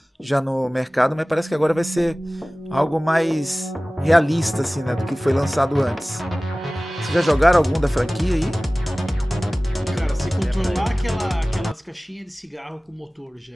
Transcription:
0.20 synth drone F#3, kick
0.64 kick
1.08 kick
1.53 kick
1.97 kick
2.42 kick
2.86 kick
3.31 kick
3.75 acid bass F#2, kick
3.87 acid bass C#3
3.97 analog synth bass F#2, acid bass C#3
4.09 analog synth bass F#2, acid bass F#2
4.20 kick
4.31 acid bass A2
4.42 acid bass F#2, analog synth bass A2
4.53 analog synth bass A2, acid bass F3
4.64 acid bass F#2, kick
4.76 acid bass C#3
4.86 analog synth bass A2, acid bass C#3
4.98 acid bass F#2, analog synth bass A2
5.08 kick
5.20 acid bass A2
5.31 acid bass F#2, analog synth bass F#2
5.42 analog synth bass F#2, acid bass F3
5.53 acid bass F#2, kick
5.64 acid bass C#3
5.75 analog synth bass G#2, acid bass C#3
5.87 acid bass F#2, analog synth bass G#2
5.97 kick
6.09 acid bass A2
6.20 acid bass F#2, analog synth bass F#2
6.31 analog synth bass F#2, acid bass F3
6.42 acid bass F#2, reverse cymbal
6.53 acid bass C#3
6.64 acid bass C#3
6.75 acid bass F#2
6.98 acid bass A2
7.08 acid bass F#2
7.20 acid bass F3
7.31 acid bass F#2, synth drone F#3, kick, closed hi-hat
7.42 acid bass C#3, closed hi-hat
7.53 analog synth bass F#2, acid bass C#3, open hi-hat
7.64 analog synth bass F#2, acid bass F#2, closed hi-hat
7.75 kick, closed hi-hat
7.87 acid bass A2, closed hi-hat
7.97 acid bass F#2, analog synth bass A2, open hi-hat
8.09 analog synth bass A2, acid bass F3, closed hi-hat
8.20 acid bass F#2, kick, closed hi-hat
8.31 acid bass C#3, closed hi-hat
8.42 analog synth bass A2, acid bass C#3, open hi-hat
8.53 acid bass F#2, analog synth bass A2, closed hi-hat
8.64 kick, closed hi-hat
8.76 acid bass A2, closed hi-hat
8.86 acid bass F#2, analog synth bass F#2, open hi-hat
8.98 analog synth bass F#2, acid bass F3, closed hi-hat
9.09 acid bass F#2, kick, closed hi-hat
9.20 acid bass C#3, closed hi-hat
9.31 analog synth bass G#2, acid bass C#3, open hi-hat
9.42 acid bass F#2, analog synth bass G#2, closed hi-hat
9.53 kick, closed hi-hat
9.65 acid bass A2, closed hi-hat
9.75 acid bass F#2, analog synth bass F#2, open hi-hat
9.87 analog synth bass F#2, acid bass F3, closed hi-hat
9.97 acid bass F#2, kick, closed hi-hat
10.09 acid bass C#3, closed hi-hat
10.20 analog synth bass F#2, acid bass C#3, open hi-hat
10.31 acid bass F#2, analog synth bass F#2, closed hi-hat
10.42 kick, closed hi-hat
10.53 acid bass A2, closed hi-hat
10.64 analog synth bass C#2, acid bass F#2, open hi-hat
10.76 analog synth bass C#2, acid bass F3, closed hi-hat
10.86 acid bass F#2, kick, closed hi-hat
10.98 acid bass C#3, closed hi-hat
11.08 analog synth bass F#2, acid bass C#3, open hi-hat
11.20 acid bass F#2, analog synth bass F#2, closed hi-hat
11.31 kick, closed hi-hat
11.42 acid bass A2, closed hi-hat
11.53 acid bass F#2, analog synth bass A2, open hi-hat
11.64 analog synth bass A2, acid bass F3, closed hi-hat

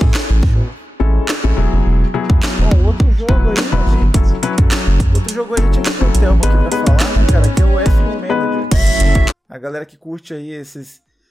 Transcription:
0.01 sub bass A2, grand piano C#4 E4 G#4 A4, kick
0.14 snare, clap
0.30 sub bass A1
0.43 sub bass A2, kick
1.00 sub bass A1, grand piano G#3 C#4 E4 A4
1.29 snare, clap
1.43 sub bass A1, grand piano G#3 C#4 E4 A4
1.57 sub bass E1, grand piano F#3 B3 E4 G#4
1.72 sub bass F1
1.86 sub bass E1
2.14 grand piano F#3 B3 E4 G#4
2.29 sub bass E2, grand piano F#3 B3 E4 G#4, kick
2.43 snare, clap
2.58 sub bass E1
2.71 sub bass E2, kick
3.00 kick
3.28 sub bass E1, grand piano F#3 B3 E4 B4, kick
3.57 snare, clap
3.72 sub bass E1, grand piano F#3 B3 E4 B4
3.86 sub bass G#1
4.01 sub bass G1
4.14 sub bass F#1, grand piano F#3 C#4 E4 A4, kick, closed hi-hat, swell
4.43 grand piano F#3 C#4 E4 B4, closed hi-hat
4.58 sub bass F#2, grand piano C#4 E4 A4, kick, closed hi-hat
4.71 snare, clap, closed hi-hat
4.87 sub bass F#1
5.00 sub bass F#2, kick, closed hi-hat
5.15 closed hi-hat
5.28 closed hi-hat
5.57 sub bass F#1, grand piano F#3 C#4 E4 A4, closed hi-hat
5.86 snare, clap, closed hi-hat
6.01 sub bass F#1, grand piano F#3 C#4 E4 A4
6.14 sub bass A#1, closed hi-hat
6.29 sub bass A1
6.43 sub bass G#1, grand piano G#3 B3 D#4 B4, closed hi-hat
6.71 grand piano G#3 B3 D#4 B4, closed hi-hat
6.86 sub bass G#2, grand piano G#3 D#4 B4, kick, closed hi-hat
7.00 snare, clap, closed hi-hat
7.15 sub bass G#1
7.29 sub bass G#2, kick, closed hi-hat
7.44 closed hi-hat
7.57 kick, closed hi-hat
7.86 sub bass G#1, grand piano G#3 B3 D#4 B4, kick, closed hi-hat
8.29 grand piano G#3 B3 D#4 B4
8.71 sub bass F#1, analog synth pad F#3 C#4 E4 A4, grand piano A3 E4 F#4 C#5, bansuri E5, kick, closed hi-hat, crash, impact
8.86 closed hi-hat
9.00 sub bass F#1, closed hi-hat
9.15 grand piano A3 E4 F#4 C#5, kick, closed hi-hat
9.29 snare, clap, closed hi-hat

